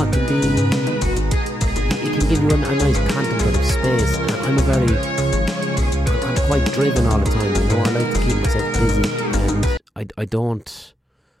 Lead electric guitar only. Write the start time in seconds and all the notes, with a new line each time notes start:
0.13 B4
1.02 F#4
1.32 G#4
1.62 G#4
2.50 G#4
2.95 B4
3.09 A#4
3.39 G#4
3.69 A#4
4.88 C#5
5.77 G#4
6.06 B4
6.36 C#5
7.26 G#4
7.70 B4
7.85 A#4
8.15 G#4
8.45 A#4
9.63 B4